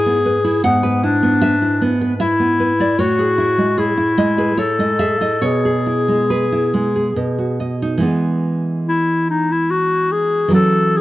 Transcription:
Already playing: G#2 E4 G#4 G#5
0.06 B3
0.26 B4
0.44 E4
0.64 G#2 B3 F#5
0.83 B4
1.03 D4 E4
1.23 B3
1.41 B4 E5
1.62 E4
1.82 B3
2.01 B4
2.20 E4 E5
2.40 B3
2.60 B4
2.80 E4 D5
2.99 A2 F#4 C#5
3.19 G#4
3.38 E4
3.58 G#3
3.78 E4 G#4
3.98 E4
4.18 G#3 D#5
4.38 G#4 B4
4.57 E4 A4 C#5
4.79 G#3 D#5
4.99 G#4 E5
5.21 E4 D#5
5.42 B2 G#4 C#5
5.65 G#4
5.87 E4
6.08 G#3
6.30 G#4 B4
6.52 E4
6.74 G#3
6.96 G#4
7.16 B2
7.38 F#4
7.60 D#5
7.82 D#4
7.98 E3 G#3
8.02 B3
8.89 E4
9.30 D#4
9.52 E4
9.71 F#4
10.12 G#4
10.48 E3 F#3
10.53 C#4 A4
10.97 G#4

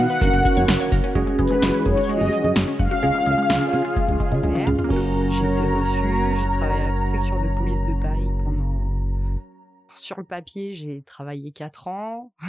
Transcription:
Already playing: B3 D#4 F#4 B4
0.00 F#5
0.10 B4, closed hi-hat
0.21 F#1 A#3 C#4 F#4 A#4, kick, closed hi-hat
0.33 F#1 A#3, closed hi-hat
0.45 F#4, kick, closed hi-hat
0.57 F#2 C#5, closed hi-hat
0.68 F#1 F#5, snare, closed hi-hat
0.80 C#5, closed hi-hat
0.92 F#1 A#4, kick, open hi-hat
1.04 C#4, closed hi-hat
1.15 F#1 G#3 C#4 F#4 G#4, kick, closed hi-hat
1.27 G#3, closed hi-hat
1.39 F#1 G#3 B4, kick, closed hi-hat
1.50 G#3, closed hi-hat
1.62 F#1 G#3, snare, closed hi-hat
1.74 C#4, closed hi-hat
1.85 F#2 G#4 C#5, kick, closed hi-hat
1.97 F#4, closed hi-hat
2.09 G#3 D#5, closed hi-hat
2.21 F#1 G#3, closed hi-hat
2.33 G#3, closed hi-hat
2.44 F#2 G#3, closed hi-hat
2.56 F#1 G#3, snare, closed hi-hat
2.68 C#4, closed hi-hat
2.79 F#1 F5 F#5, kick, closed hi-hat
2.91 F#4, closed hi-hat
3.03 C#2 C#3 G#3 C#4 F4 G#4, closed hi-hat
3.15 G#3, closed hi-hat
3.26 C#2 G#3, closed hi-hat
3.38 G#3, closed hi-hat
3.50 C#2 G#3, snare, closed hi-hat
3.61 C#4, closed hi-hat
3.73 C#3 G#4, closed hi-hat
3.85 F4, closed hi-hat
3.96 G#3, kick, closed hi-hat
4.08 C#2 G#3, closed hi-hat
4.20 G#3, kick, closed hi-hat
4.32 C#3 G#3, closed hi-hat
4.43 C#2 G#3, closed hi-hat, high tom
4.55 C#4, closed hi-hat, mid tom
4.67 C#2 C#4 F4 G#4 F5, closed hi-hat, mid tom
4.79 F4, closed hi-hat, floor tom
4.84 A#3
4.88 F#1 F#3 C#4 F#4 A#4 C#5 A#5, kick, crash
4.96 F#4

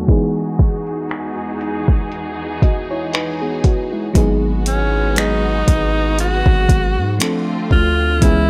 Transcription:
Already playing: F#3 A3 B3 D#4 F#4
0.07 E2 E3 G#3 B3 D#4 G#4, kick, closed hi-hat
0.11 G#4
0.59 kick, closed hi-hat
0.87 closed hi-hat
1.09 finger snap, closed hi-hat
1.61 closed hi-hat
1.88 kick
2.12 closed hi-hat
2.62 F#4 D#5, kick, closed hi-hat
2.91 E4 C#5
3.13 D#4 B4, finger snap, closed hi-hat
3.42 B3 G#4
3.64 F#4, kick, closed hi-hat
3.92 G#3 E4
4.13 G#1 F#3 G#3 B3 D#4 F#4, kick, closed hi-hat
4.18 G#4
4.66 C#4, closed hi-hat
5.15 F#3 G#3 B3 D#4, finger snap, closed hi-hat
5.19 G#4
5.68 G#1, kick, closed hi-hat
6.19 F#4, closed hi-hat
6.46 G#1, kick
6.69 kick, closed hi-hat
6.97 G#2
7.19 D3 F3 A3 C4 D4 F4, finger snap, closed hi-hat
7.23 A4
7.71 D2 F4, kick
8.20 C#2 C#3 E3 G#3 B3 C#4 E4 D#5, kick, closed hi-hat
8.24 G#4

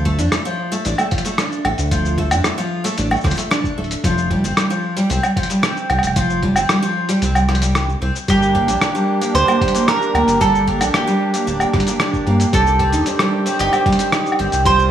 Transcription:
Already playing: D2
0.05 A3, kick, closed hi-hat
0.19 F2 D4, closed hi-hat, cabasa
0.32 A3, cross-stick, closed hi-hat, cabasa
0.45 F3, cabasa
0.72 A3, cabasa
0.85 A1 D4, closed hi-hat, cabasa
0.98 A3, cabasa, low woodblock
1.11 F3, kick, closed hi-hat
1.18 closed hi-hat
1.25 A3, closed hi-hat, cabasa
1.38 D4, cross-stick, closed hi-hat, cabasa
1.52 cabasa
1.65 A1 A3, closed hi-hat, low woodblock
1.78 D2, closed hi-hat, cabasa
1.91 F3, kick, closed hi-hat, cabasa
2.05 cabasa
2.18 A3, kick, closed hi-hat
2.31 F2 D4, closed hi-hat, cabasa, low woodblock
2.44 A3, cross-stick, closed hi-hat, cabasa
2.58 F3, cabasa
2.84 A3, closed hi-hat, cabasa
2.98 A1 D4, closed hi-hat, cabasa
3.11 A3, cabasa, low woodblock
3.16 cabasa
3.21 D2 F3, kick, cross-stick, closed hi-hat, cabasa
3.25 cabasa
3.30 closed hi-hat, cabasa
3.34 A3, closed hi-hat, cabasa
3.39 cabasa
3.51 D4, cross-stick, closed hi-hat, cabasa
3.64 kick, cabasa
3.78 D1 A3
3.84 closed hi-hat
3.91 closed hi-hat, cabasa
4.04 F1 F3, kick, closed hi-hat, cabasa
4.18 cabasa
4.30 G3, kick, closed hi-hat
4.44 G1 C4, cabasa
4.57 G3, cross-stick, closed hi-hat, cabasa
4.70 F3, cabasa
4.97 G3, closed hi-hat, cabasa
5.10 C2 C4, closed hi-hat, cabasa
5.23 G3, cabasa, low woodblock
5.36 F3, kick, closed hi-hat
5.43 closed hi-hat
5.50 G3, closed hi-hat, cabasa
5.63 C4, cross-stick, closed hi-hat, cabasa
5.77 cabasa
5.90 C2 G3, closed hi-hat, low woodblock
5.99 low woodblock
6.03 F1, closed hi-hat, cabasa
6.07 low woodblock
6.16 F3, kick, closed hi-hat, cabasa
6.30 cabasa
6.42 G3, kick, closed hi-hat
6.56 G1 C4, cabasa, low woodblock
6.69 G3, cross-stick, closed hi-hat, cabasa
6.83 F3, cabasa
7.09 G3, closed hi-hat, cabasa
7.22 C2 C4, closed hi-hat, cabasa
7.35 G3, cabasa, low woodblock
7.49 F3, cross-stick, closed hi-hat
7.55 closed hi-hat
7.62 G3, closed hi-hat, cabasa
7.75 G4, cross-stick, closed hi-hat, cabasa
7.89 cabasa
8.02 C2 C4, closed hi-hat
8.16 cabasa
8.28 G1 G3 A#3 D4 G4, kick, closed hi-hat, cabasa
8.41 G4, cabasa
8.54 A#3 G5, kick, closed hi-hat
8.67 A#1 D4, closed hi-hat, cabasa
8.81 A#3 D5, cross-stick, closed hi-hat, cabasa
8.95 G3 G4, cabasa
9.08 D5
9.21 A#3 G5, closed hi-hat, cabasa
9.34 D2 D4 C5 D5, closed hi-hat, cabasa
9.47 A#3 G4, cabasa, low woodblock
9.60 G3 G4, kick, closed hi-hat
9.68 closed hi-hat
9.75 A#3, closed hi-hat, cabasa
9.86 D4 A#4 D5, cross-stick, closed hi-hat, cabasa
10.00 G4, cabasa
10.13 D2 A#3 G5, closed hi-hat, low woodblock
10.27 G1 G5, closed hi-hat, cabasa
10.40 G3 G4 A4, kick, closed hi-hat, cabasa
10.54 G4, cabasa
10.67 A#3 G5, kick, closed hi-hat
10.81 A#1 D4, closed hi-hat, cabasa, low woodblock
10.94 A#3 G4 D5, cross-stick, closed hi-hat, cabasa
11.06 G3 G4, cabasa
11.20 D5
11.34 A#3 G5, closed hi-hat, cabasa
11.46 D1 D4 D5, cabasa
11.60 A#3 G4, cabasa, low woodblock
11.73 G1 G3 G4, kick, cross-stick, closed hi-hat
11.80 closed hi-hat
11.86 A#3 D5, closed hi-hat, cabasa
11.99 D4 D5, cross-stick, closed hi-hat, cabasa
12.13 G4, kick, cabasa
12.26 G2 A#3 G5, closed hi-hat
12.39 G5, closed hi-hat, cabasa
12.52 C2 C3 D#3 G3 C4 G4 A4, kick, closed hi-hat, cabasa
12.67 cabasa
12.79 C4 G5, kick, closed hi-hat
12.92 D#2 D4 D#4, closed hi-hat, cabasa
13.06 C4 D5, closed hi-hat, cabasa
13.19 G3 G4, cross-stick, cabasa
13.32 D5
13.45 C4 G5, closed hi-hat, cabasa
13.59 G1 D#4 G4 D5, closed hi-hat, cabasa
13.73 C4 G4, cabasa, low woodblock
13.85 G3 G4, kick, closed hi-hat
13.93 closed hi-hat
13.98 C4 D5, closed hi-hat, cabasa
14.12 D#4 D5, cross-stick, closed hi-hat, cabasa
14.26 G4, cabasa
14.32 low woodblock
14.39 G1 C4 G5, closed hi-hat
14.52 C2 G5, closed hi-hat, cabasa
14.65 G3 F4 G4 C5, kick, closed hi-hat, cabasa
14.78 G4, cabasa

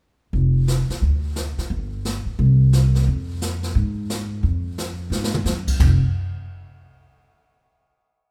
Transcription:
0.33 F1, brush sweep, kick
0.68 snare, hi-hat pedal
0.89 muted upright bass stroke, snare
1.01 D2, brush sweep, kick
1.36 snare, hi-hat pedal
1.58 muted upright bass stroke, snare
1.70 G1, brush sweep, kick
2.05 snare, hi-hat pedal
2.25 muted upright bass stroke
2.39 C2, brush sweep, kick
2.73 snare, hi-hat pedal
2.95 snare
3.07 F2, brush sweep, kick
3.42 snare, hi-hat pedal
3.63 snare
3.75 G#2, brush sweep, kick
4.10 snare, hi-hat pedal
4.43 F2, brush sweep, kick
4.78 snare, hi-hat pedal
5.10 G#2, snare
5.24 snare
5.34 mid tom
5.44 F#2, snare, hi-hat pedal
5.67 kick, crash
5.80 F1, kick, floor tom, crash

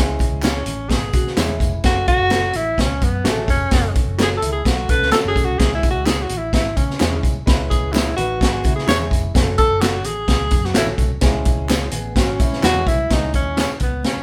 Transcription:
Already playing: C#2 G#3 C#4 E4 G#4
0.19 kick, closed hi-hat, tambourine, high conga
0.31 C#2
0.43 C#4 E4 G#4 C#5, snare, clap, closed hi-hat, tambourine
0.66 A1, closed hi-hat, tambourine, muted conga, low conga
0.89 G#1 B3 G#4, kick, snare, closed hi-hat, tambourine
1.13 C#3 F#4, kick, closed hi-hat, tambourine, muted conga, high conga
1.27 snare
1.36 E2 G#3 C#4 E4 G#4 C#5, snare, clap, closed hi-hat, tambourine
1.49 high conga, low conga
1.60 F1, kick, closed hi-hat, tambourine
1.84 F#1 A3 C#4 F#4 A4, kick, snare, closed hi-hat
2.07 F#4, kick, closed hi-hat, tambourine, high conga
2.19 F#1
2.30 F#4 A4 C#5, snare, clap, closed hi-hat, tambourine
2.53 A1 E4, closed hi-hat, tambourine, low conga
2.77 C#2 C#4, kick, snare, closed hi-hat, tambourine, muted conga
3.01 F#2 B3, kick, closed hi-hat, tambourine, muted conga, high conga
3.24 A1 A3 C#4 F#4 G#4 A4 C#5, snare, clap, closed hi-hat, tambourine
3.36 high conga, low conga
3.48 F1 C#4, kick, closed hi-hat, tambourine
3.71 F#1 A3 C#4 F#4 A4, kick, snare, closed hi-hat, tambourine
3.95 kick, closed hi-hat, tambourine, high conga
4.06 F#1
4.18 F#4 A4 C#5, snare, clap, closed hi-hat, tambourine, muted conga
4.23 G#4
4.37 A4
4.42 C#2 G#3 E4, closed hi-hat, muted conga, low conga
4.52 G#4
4.65 B1 A3 F#4, kick, snare, closed hi-hat, tambourine
4.89 C#4 A4 B4, kick, closed hi-hat, tambourine, high conga
5.00 C#2, snare
5.12 A3 C#4 F#4 A4 C#5, snare, clap, closed hi-hat, tambourine
5.24 F#1, high conga, low conga
5.28 G#4
5.35 B1, kick, closed hi-hat, tambourine, muted conga
5.45 C2 F#4
5.59 C#2 G#3 C#4 E4 G#4, kick, snare, closed hi-hat
5.75 E4
5.83 kick, closed hi-hat, tambourine, muted conga, high conga
5.90 F#4
5.94 C#2
6.05 E4 G#4 C#5, snare, clap, closed hi-hat, tambourine, muted conga
6.22 F#4
6.29 A1, closed hi-hat, tambourine, low conga
6.37 E4
6.53 G#1 E4, kick, snare, closed hi-hat, tambourine, muted conga
6.76 C#3 C#4, kick, closed hi-hat, tambourine, high conga
6.90 snare
7.00 E2 G#3 C#4 E4 G#4 C#5, snare, clap, closed hi-hat, tambourine
7.12 high conga, low conga
7.23 C2, kick, closed hi-hat, tambourine
7.46 C#2 G#3 C#4 E4 B4, kick, snare, closed hi-hat
7.70 G#4, kick, closed hi-hat, tambourine, high conga
7.83 C#2
7.92 E4 G#4 C#5, snare, clap, closed hi-hat, tambourine, muted conga
8.16 A1 D#4 F#4 B4, closed hi-hat, low conga
8.41 G#1 B3 G#4, kick, snare, closed hi-hat, tambourine, muted conga
8.64 C#3 G#3 E4, kick, closed hi-hat, tambourine, high conga
8.76 G#4, snare
8.87 E2 G#3 C#4 E4 G#4 C#5, snare, clap, closed hi-hat, tambourine
8.99 high conga, low conga
9.11 F1, kick, closed hi-hat, tambourine, muted conga
9.34 F#1 A3 C#4 F#4 G#4, kick, snare, closed hi-hat, tambourine
9.41 A4
9.58 A4, kick, closed hi-hat, tambourine, muted conga, high conga
9.69 F#1
9.81 F#4 A4 C#5, snare, clap, closed hi-hat, tambourine
10.04 A1 G#4, closed hi-hat, low conga
10.28 C#2, kick, snare, closed hi-hat, tambourine
10.51 F#2, kick, closed hi-hat, tambourine, high conga
10.64 F#4, snare
10.74 A1 A3 C#4 E4 F#4 A4 C#5, snare, clap, closed hi-hat, tambourine
10.87 high conga, low conga
10.98 C2, kick, closed hi-hat, tambourine, muted conga
11.21 C#2 G#3 C#4 E4 G#4, kick, snare, closed hi-hat, tambourine
11.45 kick, closed hi-hat, tambourine, muted conga, high conga
11.57 C#2
11.69 E4 G#4 C#5, snare, clap, closed hi-hat, tambourine, muted conga
11.91 A1 B3 G#4, closed hi-hat, tambourine, low conga
12.16 G#1 C#4 F#4, kick, snare, closed hi-hat, tambourine
12.39 C#3 G#3 E4, kick, closed hi-hat, tambourine, muted conga, high conga
12.53 snare
12.63 E2 G#3 C#4 E4 F#4 G#4 B4 C#5, snare, clap, closed hi-hat, tambourine
12.75 high conga, low conga
12.86 C2 E4, kick, closed hi-hat, tambourine, muted conga
13.10 C#2 G#3 C#4 D#4 E4 G#4, kick, snare, closed hi-hat
13.33 D#2 C#4, kick, closed hi-hat, tambourine, muted conga, high conga
13.56 E4 G#4 C#5, snare, clap, closed hi-hat, tambourine, muted conga
13.61 C#4
13.80 C#2 B3, kick, closed hi-hat, muted conga, low conga
13.92 C#2
14.03 C#4, snare, closed hi-hat, tambourine, muted conga
14.16 muted fingered electric bass stroke

